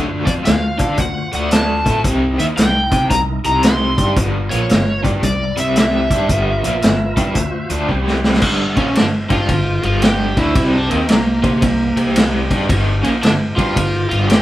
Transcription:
Already playing: D2 D3 A3 D4
0.09 F4 F#4 C5
0.25 F2 F3 C4 F4 D5, kick, closed hi-hat
0.44 D2 D3 A3 F5, snare, closed hi-hat
0.78 D3 D4 A4 D5, kick, closed hi-hat
0.97 D2 D3 A3 F#5, kick, closed hi-hat
1.32 D2 D3 A3 D4 F#5, closed hi-hat
1.51 A5, snare, closed hi-hat
1.85 A2 A3 E4 A4, kick, closed hi-hat
2.04 C2 C3 G3 C4 D#4 E4 A#4, kick, closed hi-hat
2.38 D#2 D#3 A#3 D#4 E5, closed hi-hat
2.57 C2 C3 G3 G5, snare, closed hi-hat
2.91 C3 C4 G4 C5, kick, closed hi-hat
3.10 C2 C3 G3 A#5, kick, closed hi-hat
3.44 C2 C3 G3 C4 A#5, closed hi-hat
3.63 C6, snare, closed hi-hat
3.97 G2 G3 D4 G4, kick, closed hi-hat
4.16 G1 G2 D3 G3 B3 F4 A#4, kick, closed hi-hat
4.50 A#1 A#2 F3 A#3 C#5, closed hi-hat
4.69 G1 G2 D3, snare, closed hi-hat
5.03 G2 G3 D4 G4, kick, closed hi-hat
5.22 C2 C3 G3 C4 E4 A#4 D5, kick, closed hi-hat
5.57 C2 C3 G3 C4 E5, closed hi-hat
5.76 E5, snare, closed hi-hat
6.10 G2 G3 D4 G4, kick, closed hi-hat
6.28 G1 G2 D3 G3 B3 F4 A#4, kick, closed hi-hat
6.63 A#1 A#2 F3 A#3, closed hi-hat
6.82 G1 G2 D3, snare, closed hi-hat
7.17 G2 G3 D4 G4, kick, closed hi-hat
7.33 D2 D3 A3 F4 F#4 C5, kick, closed hi-hat
7.70 D2 D3 A3 D4, closed hi-hat
7.88 C2 C3 G3 C4 G4 C5, kick
8.07 snare
8.24 snare
8.34 snare
8.42 G1 G2 D3 G3, kick, crash
8.77 A#1 A#2 F3 A#3 C#4, kick, ride
8.95 G1 G2 D3 D4, snare, ride
9.29 G2 G3 D4 F4 G4, kick, ride
9.49 G1 G2 D3, kick, ride
9.83 G1 G2 D3 G3 F4, ride
10.02 G4, snare, ride
10.36 D2 D3 A3 D4 E4, kick, ride
10.55 C2 C3 G3 C4, kick, ride
10.73 D4
10.89 D#2 D#3 A#3 C4 D#4, ride
11.08 C2 C3 G3 A#3, snare, ride
11.43 C3 C4 G4 C5, kick, ride
11.62 C2 C3 G3, kick, ride
11.96 C2 C3 G3 C4, ride
12.16 snare, ride
12.50 G2 G3 D4 G4, kick, ride
12.69 G1 G2 D3 G3, kick, ride
13.03 A#1 A#2 F3 A#3 C#4, ride
13.23 G1 G2 D3 D4, snare, ride
13.56 G2 G3 D4 F4 G4, kick, ride
13.76 G1 G2 D3, kick, ride
14.09 G1 G2 D3 G3 F4, ride
14.29 G4, snare, ride

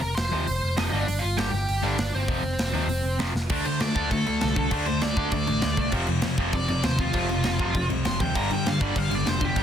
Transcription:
0.00 F1 A#4 A#5
0.15 F1 C5 C6, snare, open hi-hat
0.31 D#2 F2 C3 F3
0.47 F1, open hi-hat
0.63 F1
0.77 F1 F2 C3 F3 D#4 D#5, snare, open hi-hat
0.91 G1 G2 D3 G3 D4 D5
1.08 G1, open hi-hat
1.19 F4 F5
1.24 G1
1.37 G1 G2 D3 G3 G4 G5, snare, open hi-hat
1.51 G1 G4 G5
1.69 G1, open hi-hat
1.83 G1 G2 D3 G3 D4 D5
1.98 G1, snare, open hi-hat
2.14 G1 C4 C5
2.28 F1 F2 C3 F3, kick, open hi-hat
2.43 F1
2.58 F1, snare, open hi-hat
2.73 D#2 F2 C3 F3
2.88 F1, open hi-hat
3.04 F1
3.19 F2 C3 F3, snare, open hi-hat
3.35 F1, snare
3.50 D2 D3 A3 D4, kick, crash
3.65 D3 A3 C5, crash
3.80 D3 A3 D5, snare, crash
3.95 D2 D3 A3 D4, kick, crash
4.11 D2 D3 A3 A4, kick, crash
4.26 D2 D3 A3, crash
4.41 C2 D3 A3, snare, crash
4.55 D3 A3 D4, kick, crash
4.71 D2 D3 A3 D4, kick, crash
4.86 D3 A3 C5, crash
5.01 D2 D3 A3 D5, snare, crash
5.16 D3 A3 D4, kick, crash
5.31 D2 D3 A3 D5, kick, crash
5.47 A1 D3 A3, crash
5.62 D2 D3 A3, snare, crash
5.77 C2 D3 A3 D4, kick, crash
5.92 F1 F2 C3 F3, kick, crash
6.07 F2 C3, crash
6.22 F2 C3, snare, crash
6.37 F1 F2 C3 F3, kick, crash
6.53 F1 F2 C3 D5, kick, crash
6.68 F1 F2 C3 D5, crash
6.83 D#2 F2 C3 C5, snare, crash
6.98 F2 C3 F3 F4, kick, crash
7.13 F1 F2 C3 F3, kick, crash
7.29 F2 C3, crash
7.44 F1 F2 C3, snare, crash
7.59 F2 C3 F3, kick, crash
7.75 F1 F2 C3, kick, crash
7.90 C2 F2 C3, crash
8.05 F1 F2 C3 C6, snare, crash
8.20 D#2 F2 C3 F3 G5, kick, crash
8.35 G1 G2 D3 G3 A#5, kick, crash
8.50 G2 D3 G5, crash
8.66 G2 D3 F5, snare, crash
8.80 G1 G2 D3 G3 D5, kick, crash
8.96 G1 G2 D3 F5, kick, crash
9.10 G1 G2 D3, crash
9.15 D5
9.26 F1 G2 D3 C5, snare, crash
9.40 G2 D3 G3, kick, crash
9.45 G4
9.56 G1 G2 D3 G3, kick, crash

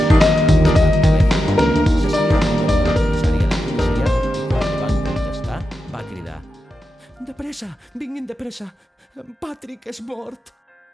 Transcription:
Already playing: D#3 G3 A#3 D4 G4 A#4 D5
0.10 D#3 A#3 D4 D#4 G4 A#4 D5, kick, closed hi-hat
0.20 D#5, snare, clap, closed hi-hat, tambourine
0.38 closed hi-hat
0.49 D#2 D3 D#3 A#3 F4, kick, closed hi-hat, tambourine
0.65 D4 D#4 G4 A#4 D5, snare, closed hi-hat
0.75 D#2 D#5, kick, closed hi-hat, tambourine
0.93 closed hi-hat
1.04 D#3, kick, closed hi-hat, tambourine
1.20 kick, closed hi-hat
1.31 snare, clap, closed hi-hat, tambourine
1.48 G2, closed hi-hat
1.58 C#2 D#3 A#3 D4 G4 A#4, snare, closed hi-hat
1.75 D2, closed hi-hat
1.86 D#2, kick, closed hi-hat, tambourine
2.03 D#3 A#3 D4 G4, closed hi-hat
2.13 D#3 D5, closed hi-hat, tambourine
2.30 D#3 A#3 D4 D#4 G4 A#4 D5, kick, closed hi-hat
2.42 snare, clap, closed hi-hat, tambourine
2.58 closed hi-hat
2.68 D#2 D#3 A#3 D4 G4 D5, kick, closed hi-hat, tambourine
2.85 D4 D#4 G4 A#4 D5, snare, closed hi-hat
2.96 A#4, kick, closed hi-hat, tambourine
3.13 D#2, closed hi-hat
3.24 D#2, kick, closed hi-hat, tambourine
3.40 kick, closed hi-hat
3.51 snare, clap, closed hi-hat, tambourine
3.68 closed hi-hat
3.78 F2 D#3 A#3 D4 D#4 G4 A#4 D5, kick, snare, closed hi-hat
3.96 A1, closed hi-hat
4.06 A#1 D3 G#3 C4 C5, kick, closed hi-hat, tambourine
4.23 D3 G#3 C4 G4, closed hi-hat
4.34 A#2, closed hi-hat, tambourine
4.50 A#2 D3 G#3 C4 D4 G4 G#4 C5, kick, closed hi-hat
4.55 D#5
4.61 D5, snare, clap, closed hi-hat, tambourine
4.78 closed hi-hat
4.89 A#1 D3 G#3 C4 G4, kick, closed hi-hat, tambourine
5.05 C4 D4 G4 G#4 C5, snare, closed hi-hat
5.16 A#1 D5, kick, closed hi-hat, tambourine
5.33 closed hi-hat
5.44 A#2, kick, closed hi-hat, tambourine
5.61 kick, closed hi-hat
5.71 snare, clap, closed hi-hat, tambourine
5.88 D2, closed hi-hat
5.99 G#1 D3 G#3 C4 G4 A#4, snare, closed hi-hat
6.16 A1, closed hi-hat
6.26 A#1, kick, closed hi-hat, tambourine
6.43 D3 G#3 C4 G4, closed hi-hat
6.54 A#2, closed hi-hat, tambourine
6.70 A#2 D3 G#3 C4 D4 G4 G#4 C5 D5, kick, closed hi-hat
6.82 snare, clap, closed hi-hat, tambourine
6.98 closed hi-hat
7.03 C#5
7.09 A#1 D3 G#3 C4 F4 D5, kick, open hi-hat, tambourine
7.26 C4 D4 G4 G#4 C5, snare, closed hi-hat
7.37 kick, closed hi-hat, tambourine
7.54 A#1, closed hi-hat
7.64 A#1, kick, closed hi-hat, tambourine
7.81 kick, closed hi-hat
7.91 snare, clap, closed hi-hat, tambourine
8.09 closed hi-hat
8.19 C2 D3 G#3 C4 D4 G4 G#4 C5, snare, open hi-hat
8.36 A1, closed hi-hat

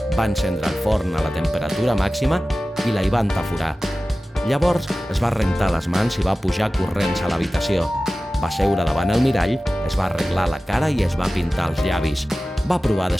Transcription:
Already playing: C2
0.00 C5
0.12 D4 F4 A#4 D5, kick, closed hi-hat, tambourine
0.38 A#1 D4 F4 A#4 D5, kick, closed hi-hat, tambourine
0.53 A#4
0.64 C2 D4 F4 A#4 D5, snare, clap, closed hi-hat, tambourine
0.91 D#2, kick, open hi-hat, tambourine
1.18 D2 D4 F#4 A4 D5, kick, closed hi-hat, tambourine
1.44 kick, closed hi-hat, tambourine
1.58 D2 D5
1.70 D4 F#4 A4 D5, snare, clap, closed hi-hat, tambourine
1.98 D2, kick, closed hi-hat, tambourine
2.24 D2 D4 F#4 A4 D5, kick, closed hi-hat
2.50 A1 D4 F#4 A4 D5, kick, snare, closed hi-hat, tambourine
2.77 D4 F#4 A4 D5, snare, clap, closed hi-hat, tambourine
3.03 G#1, kick, closed hi-hat, tambourine
3.29 G1 D4 G4 A#4 D5, kick, closed hi-hat, tambourine
3.43 snare, closed hi-hat
3.56 closed hi-hat, tambourine
3.70 A1
3.82 G1 D4 G4 A#4 D5, snare, clap, closed hi-hat, tambourine
4.10 A1, kick, closed hi-hat, tambourine
4.23 closed hi-hat
4.35 D4 G4 A#4 D5, kick, closed hi-hat, tambourine
4.62 G1 D4 G4 A#4 D5, kick, snare, closed hi-hat, tambourine
4.88 A#1 D4 G4 A#4 D5, snare, clap, closed hi-hat, tambourine
5.15 F#1, kick, snare, open hi-hat
5.42 F1 C4 F4 A4 C5, kick, closed hi-hat, tambourine
5.55 closed hi-hat
5.67 kick, closed hi-hat, tambourine
5.81 F1
5.94 G1 C4 F4 A4 C5, snare, clap, closed hi-hat, tambourine
6.21 A1, kick, closed hi-hat, tambourine
6.36 closed hi-hat
6.48 A1 C4 F4 A4 C5, kick, closed hi-hat
6.74 F1 F3 C4 F4 A4 C5, kick, snare, closed hi-hat, tambourine
7.01 F3 C4 F4 A4 C5, snare, clap, tambourine
7.16 snare
7.27 B1, snare, tambourine
7.42 snare
7.54 A#1 D4 F4 A#4 D5, kick, closed hi-hat, tambourine
7.68 closed hi-hat
7.81 A#5, closed hi-hat, tambourine
7.94 C2 A5
8.07 A#1 D4 F4 A#4 D5, snare, clap, closed hi-hat, tambourine
8.34 D2, kick, closed hi-hat, tambourine
8.48 G5, closed hi-hat
8.60 D4 F4 A#4 D5 F5, kick, closed hi-hat, tambourine
8.87 C2 D4 F4 A#4 D5 F5, kick, snare, closed hi-hat, tambourine
9.14 D2 D4 F4 A#4 D5, snare, clap, closed hi-hat, tambourine
9.40 G#1 D5, kick, snare, closed hi-hat, tambourine
9.65 G1 D4 G4 A#4 D5, kick, closed hi-hat, tambourine
9.93 kick, closed hi-hat, tambourine
10.06 G1
10.19 F1 D4 G4 A#4 D5, snare, clap, closed hi-hat, tambourine
10.46 G1, kick, closed hi-hat, tambourine
10.60 closed hi-hat
10.71 G1 D4 G4 A#4 D5, kick, closed hi-hat, tambourine
10.97 F1 D5 A#5, kick, closed hi-hat, tambourine
11.11 A#4 G5
11.25 A4 F5, snare, clap, closed hi-hat, tambourine
11.50 C#2 A#4 G5, kick, snare, closed hi-hat, tambourine
11.66 F4 D5
11.77 C2 D#4 G4 C5 D#5, kick, closed hi-hat, tambourine
11.92 snare, closed hi-hat
12.04 closed hi-hat, tambourine
12.18 D2
12.31 C2 D#4 G4 C5 D#5, snare, clap, closed hi-hat, tambourine
12.57 D2, kick, closed hi-hat, tambourine
12.83 D#4 G4 C5 D#5, kick, closed hi-hat, tambourine
13.10 C2 D#4 G4 C5 D#5, kick, snare, closed hi-hat, tambourine

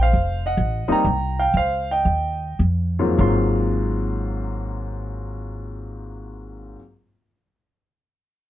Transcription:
Already playing: A#1
0.01 C5 F5
0.13 F1
0.46 D#5 F#5
0.57 A1
0.88 G3 A#3 C4 D#4 G5, muted upright bass stroke
0.92 A#5
1.05 C2
1.39 F5 G5
1.54 C#2 C5 F5
1.91 D#5 G5
2.05 D#2
2.59 F2
2.99 G#2 F#3 A#3 C4 F4
3.18 G#1 G#2 F#3 A#3 C4 F4 C6

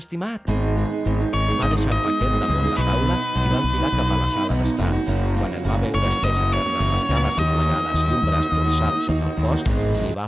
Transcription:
0.47 G#1 G#2 D#3 G#3 B3 D#4 G#4
0.75 G#3 B3 D#4 G#4
1.05 G#1 G#2 D#3 G#3 B3 D#4 G#4
1.19 G#3 B3 D#4 G#4
1.33 G#1 C#5, muted steel-string acoustic guitar stroke
1.47 G#3 B3 D#4 G#4
1.62 G#1 D#5
1.76 G#3 B3 D#4 G#4
1.92 D#5
2.04 G#3 B3 D#4 G#4
2.19 G#1 G#2 D#3 G#3 B3 D#4 G#4
2.34 G#3 B3 D#4 G#4
2.47 C#2 G#3 B3 D#4 G#4
2.63 G#3 B3 D#4 G#4
2.77 B1 B2 F#3 B3 D#4 F#4 B4
3.05 F#3 B3 D#4 F#4
3.34 B1 B2 F#3 B3 D#4 F#4
3.49 B3 D#4 F#4
3.63 B1, muted steel-string acoustic guitar stroke
3.77 B3 D#4 F#4
3.92 B1
4.06 B3 D#4 F#4
4.35 B3 D#4 F#4
4.49 B1 B2 F#3 B3 D#4 F#4
4.63 B3 D#4 F#4
4.77 F1 F#3 B3 D#4 F#4
4.92 B3 D#4 F#4
5.06 F#1 F#2 C#3 F#3 A#3 C#4 F#4
5.34 F#3 A#3 C#4 F#4
5.64 F#1 F#2 C#3 F#3 A#3 C#4 F#4
5.77 F#3 A#3 C#4 F#4
5.93 F#1 C#5, muted steel-string acoustic guitar stroke
6.06 F#3 A#3 C#4 F#4
6.22 F#1 D#5
6.35 F#3 A#3 C#4 F#4
6.52 C#5
6.64 F#3 A#3 C#4 F#4
6.78 F#1 F#2 C#3 F#3 A#3 C#4 F#4
6.92 F#3 A#3 C#4 F#4
7.07 C#2 F#3 A#3 C#4 F#4
7.20 F#3 A#3 C#4 F#4
7.35 D#2 D#3 A#3 D#4 F#4 D#5
7.64 D#3 A#3 D#4 F#4
7.92 D#2 D#3 A#3 D#4 F#4
8.07 A#3 D#4 F#4
8.22 D#2, muted steel-string acoustic guitar stroke
8.36 A#3 D#4 F#4
8.51 D#2
8.64 A#3 D#4 F#4
8.93 A#3 D#4 F#4
9.07 D#2 D#3 A#3 D#4 F#4
9.22 A#3 D#4 F#4
9.36 D#2 D#3 A#3 D#4 F#4
9.51 A#3 D#4 F#4
9.65 G#1 G#2 D#3 G#3 B3 D#4 G#4, kick, closed hi-hat
9.94 G#3 B3 D#4 G#4, closed hi-hat

